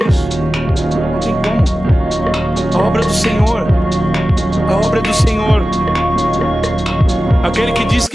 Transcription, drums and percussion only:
0.01 cross-stick medium
0.09 kick loud
0.31 shaker medium
0.54 finger snap loud
0.69 kick medium
0.76 shaker medium
0.91 shaker soft
1.22 shaker medium
1.44 finger snap loud
1.59 kick loud
1.66 shaker medium
1.89 kick loud
2.11 shaker medium
2.27 cross-stick soft
2.34 finger snap loud
2.57 shaker medium
2.72 shaker soft
2.80 cross-stick soft
3.02 cross-stick medium
3.02 shaker medium
3.24 finger snap loud
3.39 kick loud
3.47 shaker medium
3.69 kick loud
3.92 shaker medium
4.14 finger snap loud
4.29 kick medium
4.37 shaker medium
4.53 shaker soft
4.83 shaker medium
5.05 finger snap loud
5.20 kick loud
5.27 shaker medium
5.50 kick loud
5.73 shaker medium
5.88 cross-stick soft
5.95 finger snap loud
6.18 shaker medium
6.33 shaker soft
6.41 cross-stick soft
6.63 cross-stick medium
6.63 shaker medium
6.78 shaker soft
6.86 finger snap loud
7.00 kick loud
7.09 shaker medium
7.31 kick loud
7.54 shaker medium
7.76 finger snap loud
7.91 kick medium
7.98 shaker medium

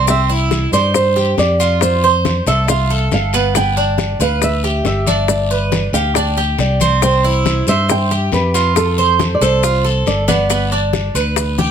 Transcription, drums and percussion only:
0.08 high bongo medium
0.08 high conga soft
0.08 long guiro medium
0.08 maracas medium
0.30 high conga soft
0.30 maracas soft
0.51 high bongo medium
0.51 high conga medium
0.51 short guiro medium
0.51 maracas soft
0.73 high bongo soft
0.73 high conga soft
0.73 short guiro medium
0.73 maracas medium
0.94 high bongo medium
0.94 high conga soft
0.94 long guiro medium
0.94 maracas medium
1.16 high bongo soft
1.16 high conga soft
1.16 maracas soft
1.38 high bongo soft
1.38 low bongo medium
1.38 high conga soft
1.38 short guiro medium
1.38 maracas soft
1.59 high bongo soft
1.59 short guiro medium
1.59 maracas medium
1.81 high bongo medium
1.81 high conga soft
1.81 long guiro medium
1.81 maracas medium
2.04 high conga soft
2.04 maracas soft
2.25 high bongo medium
2.25 high conga medium
2.25 short guiro medium
2.25 maracas soft
2.46 high bongo soft
2.46 high conga soft
2.46 short guiro medium
2.46 maracas medium
2.68 high bongo medium
2.68 high conga soft
2.68 long guiro medium
2.68 maracas medium
2.90 high bongo soft
2.90 high conga soft
2.90 maracas soft
3.11 high bongo soft
3.11 low bongo medium
3.11 high conga soft
3.11 short guiro medium
3.11 maracas soft
3.33 high bongo soft
3.33 short guiro medium
3.33 maracas medium
3.54 high bongo medium
3.54 high conga soft
3.54 long guiro medium
3.54 maracas medium
3.76 high conga soft
3.76 maracas soft
3.98 high bongo medium
3.98 high conga medium
3.98 short guiro medium
3.98 maracas soft
4.19 high bongo soft
4.19 high conga soft
4.19 short guiro medium
4.19 maracas medium
4.41 high bongo medium
4.41 high conga soft
4.41 long guiro medium
4.41 maracas medium
4.63 high bongo soft
4.63 high conga soft
4.63 maracas soft
4.85 high bongo soft
4.85 low bongo medium
4.85 high conga soft
4.85 short guiro medium
4.85 maracas soft
5.06 high bongo soft
5.06 high conga medium
5.06 short guiro medium
5.06 maracas medium
5.28 high bongo medium
5.28 high conga soft
5.28 long guiro medium
5.28 maracas medium
5.51 high conga soft
5.51 maracas soft
5.72 high bongo medium
5.72 high conga medium
5.72 short guiro medium
5.72 maracas soft
5.93 high bongo soft
5.93 high conga soft
5.93 short guiro medium
5.93 maracas medium
6.15 high bongo medium
6.15 high conga soft
6.15 long guiro medium
6.15 maracas medium
6.37 high bongo soft
6.37 high conga soft
6.37 maracas soft
6.58 high bongo soft
6.58 low bongo medium
6.58 high conga soft
6.58 short guiro medium
6.58 maracas soft
6.80 high bongo soft
6.80 high conga medium
6.80 short guiro medium
6.80 maracas medium
7.02 high bongo medium
7.02 high conga soft
7.02 long guiro medium
7.02 maracas medium
7.24 high conga soft
7.24 maracas soft
7.45 high bongo medium
7.45 high conga medium
7.45 short guiro medium
7.45 maracas soft
7.67 high bongo soft
7.67 high conga soft
7.67 short guiro medium
7.67 maracas medium
7.88 high bongo medium
7.88 high conga soft
7.88 long guiro medium
7.88 maracas medium
8.11 high bongo soft
8.11 high conga soft
8.11 maracas soft
8.32 high bongo soft
8.32 low bongo medium
8.32 high conga soft
8.32 short guiro medium
8.32 maracas soft
8.54 high bongo soft
8.54 short guiro medium
8.54 maracas medium
8.76 high bongo medium
8.76 high conga soft
8.76 long guiro medium
8.76 maracas medium
8.98 high conga soft
8.98 maracas soft
9.19 high bongo medium
9.19 high conga medium
9.19 short guiro medium
9.19 maracas soft
9.41 high bongo soft
9.41 high conga soft
9.41 short guiro medium
9.41 maracas medium
9.63 high bongo medium
9.63 high conga soft
9.63 long guiro medium
9.63 maracas medium
9.85 high bongo soft
9.85 high conga soft
9.85 maracas soft
10.06 high bongo soft
10.06 low bongo medium
10.06 high conga soft
10.06 short guiro medium
10.06 maracas soft
10.28 high bongo soft
10.28 high conga medium
10.28 short guiro medium
10.28 maracas medium
10.50 high bongo medium
10.50 high conga soft
10.50 long guiro medium
10.50 maracas medium
10.72 high conga soft
10.72 maracas soft
10.93 high bongo medium
10.93 high conga medium
10.93 short guiro medium
10.93 maracas soft
11.15 high bongo soft
11.15 high conga soft
11.15 short guiro medium
11.15 maracas medium
11.36 high bongo medium
11.36 high conga soft
11.36 long guiro medium
11.36 maracas medium
11.58 high bongo soft
11.58 high conga medium
11.58 maracas soft

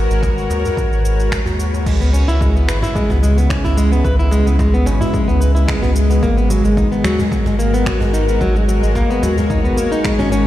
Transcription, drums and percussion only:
0.11 djembe tone soft
0.11 cabasa soft
0.23 kick medium
0.23 djembe slap medium
0.23 cabasa soft
0.38 cabasa soft
0.50 djembe slap medium
0.50 djembe tone medium
0.50 cabasa medium
0.65 djembe bass medium
0.65 cabasa soft
0.77 kick loud
0.77 cabasa soft
0.93 cabasa soft
1.05 cabasa medium
1.20 cabasa soft
1.32 finger snap medium
1.32 kick medium
1.32 cabasa soft
1.46 djembe bass medium
1.46 cabasa soft
1.60 cabasa medium
1.74 djembe tone medium
1.74 cabasa soft
1.86 kick loud
1.86 crash medium
1.86 cabasa soft
2.02 cabasa soft
2.14 cabasa medium
2.29 cabasa soft
2.41 kick loud
2.41 cabasa soft
2.56 cabasa soft
2.68 finger snap medium
2.68 djembe tone medium
2.68 cabasa medium
2.82 djembe bass medium
2.82 cabasa soft
2.95 kick loud
2.95 cabasa soft
3.10 djembe slap soft
3.10 djembe tone medium
3.10 djembe bass medium
3.10 cabasa soft
3.23 cabasa medium
3.38 cabasa soft
3.50 finger snap medium
3.50 kick loud
3.50 cabasa soft
3.64 djembe tone medium
3.64 djembe bass medium
3.64 cabasa soft
3.78 cabasa medium
3.93 cabasa soft
4.05 kick loud
4.05 cabasa soft
4.20 cabasa soft
4.31 djembe slap soft
4.31 cabasa medium
4.47 cabasa soft
4.59 kick loud
4.59 djembe slap medium
4.59 cabasa soft
4.74 cabasa soft
4.86 djembe slap medium
4.86 djembe tone medium
4.86 cabasa medium
5.01 djembe bass medium
5.01 cabasa soft
5.14 kick loud
5.14 cabasa medium
5.29 cabasa soft
5.41 cabasa medium
5.56 cabasa soft
5.68 finger snap medium
5.68 kick loud
5.68 cabasa soft
5.83 djembe bass medium
5.83 cabasa soft
5.96 cabasa medium
6.11 djembe tone medium
6.11 cabasa soft
6.23 kick loud
6.23 cabasa soft
6.38 cabasa soft
6.50 cabasa medium
6.65 cabasa soft
6.77 kick loud
6.77 cabasa soft
6.92 cabasa soft
7.04 finger snap medium
7.04 djembe tone medium
7.04 cabasa medium
7.19 djembe bass medium
7.19 cabasa soft
7.32 kick loud
7.32 cabasa soft
7.46 djembe slap soft
7.46 djembe tone medium
7.46 djembe bass medium
7.46 cabasa soft
7.60 cabasa medium
7.74 cabasa soft
7.86 finger snap medium
7.86 kick loud
7.86 cabasa soft
8.01 djembe tone medium
8.01 djembe bass medium
8.01 cabasa soft
8.14 cabasa medium
8.29 cabasa soft
8.41 kick loud
8.41 cabasa soft
8.56 cabasa soft
8.69 djembe slap soft
8.69 cabasa medium
8.83 cabasa soft
8.95 kick loud
8.95 djembe slap medium
8.95 cabasa soft
9.11 cabasa soft
9.23 djembe slap soft
9.23 djembe tone medium
9.23 cabasa medium
9.38 djembe bass medium
9.38 cabasa soft
9.50 kick loud
9.50 cabasa soft
9.65 cabasa soft
9.78 cabasa medium
9.92 cabasa soft
10.04 finger snap medium
10.04 kick loud
10.04 cabasa soft
10.19 djembe bass medium
10.19 cabasa soft
10.32 cabasa medium

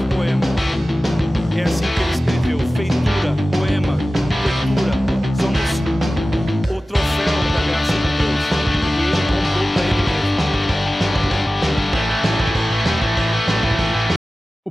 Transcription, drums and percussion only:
0.11 kick medium
0.11 open hi-hat medium
0.42 snare loud
0.42 open hi-hat medium
0.58 kick loud
0.58 crash medium
1.04 snare loud
1.04 open hi-hat medium
1.19 kick medium
1.34 kick medium
1.34 open hi-hat medium
1.66 snare loud
1.66 open hi-hat medium
1.81 snare medium
1.96 kick loud
1.96 crash loud
2.28 snare loud
2.28 open hi-hat medium
2.43 kick medium
2.59 kick medium
2.59 open hi-hat medium
2.90 snare loud
2.90 open hi-hat soft
3.06 kick loud
3.21 open hi-hat medium
3.53 snare loud
3.53 open hi-hat medium
3.68 kick medium
3.84 kick medium
3.84 open hi-hat medium
4.14 snare loud
4.14 open hi-hat medium
4.30 kick medium
4.46 kick loud
4.46 crash loud
4.77 snare loud
4.77 open hi-hat medium
4.93 kick medium
5.08 kick loud
5.08 open hi-hat medium
5.40 snare loud
5.40 open hi-hat medium
5.55 kick loud
5.55 crash medium
6.01 snare loud
6.01 open hi-hat medium
6.17 kick medium
6.33 kick medium
6.33 open hi-hat medium
6.64 kick loud
6.64 crash medium
6.95 kick loud
6.95 crash loud
6.95 crash medium
7.26 snare loud
7.26 crash medium
7.42 kick medium
7.50 kick medium
7.57 kick loud
7.57 crash medium
7.89 snare loud
7.89 crash medium
8.04 kick medium
8.20 kick loud
8.20 crash medium
8.51 snare loud
8.51 crash medium
8.67 kick medium
8.75 kick medium
8.82 kick medium
8.82 crash medium
9.13 snare loud
9.13 crash medium
9.29 kick loud
9.44 crash medium
9.76 snare loud
9.76 crash medium
9.91 kick medium
9.99 kick medium
10.07 kick loud
10.07 crash medium
10.38 snare loud
10.38 crash medium
10.54 kick medium
10.69 kick loud
10.69 crash medium
11.01 snare loud
11.01 crash medium
11.16 kick medium
11.24 kick medium
11.31 kick medium
11.31 crash medium
11.62 snare loud
11.62 crash medium
11.78 kick medium
11.93 kick loud
11.93 crash medium
12.24 snare loud
12.24 crash medium
12.39 kick medium
12.47 kick medium
12.55 kick medium
12.55 crash medium
12.85 snare loud
12.85 crash medium
13.02 kick medium
13.17 kick loud
13.17 crash medium
13.48 snare loud
13.48 crash medium
13.63 kick medium
13.71 kick loud
13.79 kick medium
13.79 crash medium
14.10 snare loud
14.10 crash medium

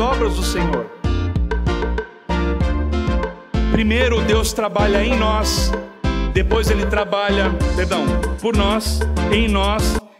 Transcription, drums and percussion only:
0.73 cross-stick loud
1.04 kick medium
1.36 kick loud
1.51 cross-stick loud
1.67 kick loud
1.82 cross-stick medium
1.98 cross-stick medium
2.60 kick loud
3.07 kick loud
3.23 cross-stick loud
3.54 kick medium
4.01 cross-stick loud
4.32 kick loud
4.32 cross-stick medium
4.79 kick loud
4.95 cross-stick loud
5.57 kick loud
5.73 cross-stick loud
6.04 kick medium
6.36 kick loud
6.51 cross-stick loud
6.67 kick loud
6.83 cross-stick medium
6.98 cross-stick medium
7.45 cross-stick loud
7.61 kick loud
7.61 crash medium
7.61 shaker medium
7.76 shaker medium
7.92 closed hi-hat medium
7.92 shaker medium
8.07 kick loud
8.07 shaker medium
8.23 cross-stick loud
8.23 shaker medium
8.39 shaker medium
8.54 kick medium
8.54 closed hi-hat medium
8.54 shaker medium
8.70 shaker medium
8.86 shaker medium
9.01 cross-stick medium
9.01 shaker medium
9.17 closed hi-hat medium
9.17 shaker soft
9.32 kick loud
9.32 cross-stick medium
9.32 shaker medium
9.48 shaker medium
9.63 shaker medium
9.79 kick loud
9.79 closed hi-hat medium
9.79 shaker medium
9.95 cross-stick loud
9.95 shaker medium

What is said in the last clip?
obras do Senhor. Primeiro, Deus trabalha em nós, depois ele trabalha, perdão, por nós, em nós,